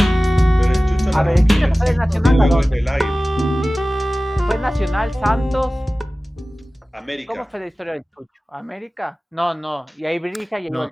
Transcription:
Already playing: tenor saxophone F#4
0.00 fingered electric bass E2, snare, closed hi-hat, high conga, shaker
0.24 closed hi-hat, shaker
0.38 kick, closed hi-hat, low conga, shaker
0.63 closed hi-hat, shaker
0.74 fingered electric bass C#2, closed hi-hat, shaker
0.99 closed hi-hat, high conga, shaker
1.12 fingered electric bass D2, closed hi-hat, low conga, shaker
1.35 kick, closed hi-hat, high conga, shaker
1.49 fingered electric bass E2, snare, closed hi-hat, shaker
1.75 closed hi-hat, shaker
1.86 closed hi-hat, low conga, shaker
2.12 closed hi-hat, shaker
2.24 fingered electric bass C2, tine electric piano D3 B3 C4 E4, kick, closed hi-hat
2.51 closed hi-hat
2.62 closed hi-hat
2.87 closed hi-hat
3.00 fingered electric bass D2, tenor saxophone G4, cross-stick, closed hi-hat
3.25 closed hi-hat
3.36 tine electric piano D3 B3 C4 E4, closed hi-hat
3.63 tenor saxophone A4, closed hi-hat
3.75 fingered electric bass C2, tenor saxophone G4, closed hi-hat
4.00 closed hi-hat
4.13 closed hi-hat
4.36 tenor saxophone F4, kick, closed hi-hat
4.50 fingered electric bass B1, tenor saxophone D4, cross-stick, closed hi-hat
4.75 kick, closed hi-hat
4.87 closed hi-hat
5.13 tenor saxophone C4, closed hi-hat
5.24 fingered electric bass C2, tine electric piano D3 B3 C4 G4, kick, closed hi-hat
5.51 closed hi-hat
5.63 closed hi-hat
5.87 kick, closed hi-hat
6.00 fingered electric bass D2, cross-stick, closed hi-hat
6.24 closed hi-hat
6.36 tine electric piano D3 B3 C4 G4, kick, closed hi-hat
6.63 closed hi-hat
6.75 fingered electric bass B1, closed hi-hat
7.00 closed hi-hat
7.12 closed hi-hat
7.36 kick, closed hi-hat
7.50 fingered electric bass D2, snare, closed hi-hat
7.62 snare
7.74 snare, closed hi-hat
7.86 closed hi-hat, mid tom
8.00 floor tom
8.12 snare, closed hi-hat

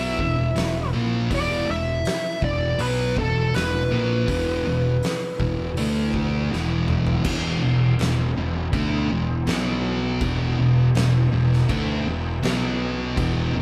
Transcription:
Already playing: fingered electric bass B1, distorted electric guitar B2 F#3 B3, synth drone E4, lead electric guitar E5
0.19 fingered electric bass E1, distorted electric guitar E2 B2, kick
0.55 fingered electric bass E1, distorted electric guitar E2 B2, snare, open hi-hat
0.93 fingered electric bass A#1, distorted electric guitar A#2 F3 A#3
1.30 fingered electric bass E1, distorted electric guitar E2 B2 E3, kick, open hi-hat
1.35 lead electric guitar D5
1.68 fingered electric bass E1, distorted electric guitar E2 B2, lead electric guitar E5
2.05 snare, open hi-hat
2.42 fingered electric bass E1, distorted electric guitar E2 B2, lead electric guitar D5, kick
2.78 fingered electric bass B1, distorted electric guitar B2 F#3 B3, lead electric guitar B4, open hi-hat
3.16 fingered electric bass E1, distorted electric guitar E2 B2, lead electric guitar A4, kick
3.53 fingered electric bass E1, distorted electric guitar E2 B2, lead electric guitar B4, snare, open hi-hat
3.91 fingered electric bass A#1, distorted electric guitar A#2 F3 A#3
4.27 fingered electric bass E1, distorted electric guitar E2 B2 E3, kick, open hi-hat
4.65 fingered electric bass E1, distorted electric guitar E2 B2
5.03 snare, open hi-hat
5.40 fingered electric bass E1, distorted electric guitar E2 B2, kick
5.77 fingered electric bass D2, distorted electric guitar D3 A3 D4, open hi-hat
6.14 kick
6.52 fingered electric bass E1, distorted electric guitar E2 B2 E3, snare
6.88 mid tom
7.07 floor tom
7.25 fingered electric bass E1, distorted electric guitar E2 B2 E3, synth drone E3 B3 E4, kick, crash
7.62 fingered electric bass E1, distorted electric guitar E2 B2
7.99 fingered electric bass E1, distorted electric guitar E2 B2, snare, crash
8.36 fingered electric bass E1, distorted electric guitar E2 B2
8.73 fingered electric bass D2, distorted electric guitar D3 A3 D4, kick, crash
9.10 fingered electric bass E1, distorted electric guitar E2 B2
9.46 fingered electric bass B1, distorted electric guitar B2 F#3 B3, synth drone B4, snare, crash
10.21 fingered electric bass E1, distorted electric guitar E2 B2 E3, synth drone E4 E5, kick, crash
10.58 fingered electric bass E1, distorted electric guitar E2 B2
10.95 fingered electric bass E1, distorted electric guitar E2 B2, snare, crash
11.33 fingered electric bass E1, distorted electric guitar E2 B2
11.53 snare
11.69 fingered electric bass D2, distorted electric guitar D3 A3 D4, kick, crash
12.06 fingered electric bass E1, distorted electric guitar E2 B2
12.43 fingered electric bass B1, distorted electric guitar B2 F#3 B3, snare, crash
13.17 fingered electric bass E1, distorted electric guitar E2 B2 E3, synth drone E4 E5, kick, crash
13.54 fingered electric bass E1, distorted electric guitar E2 B2

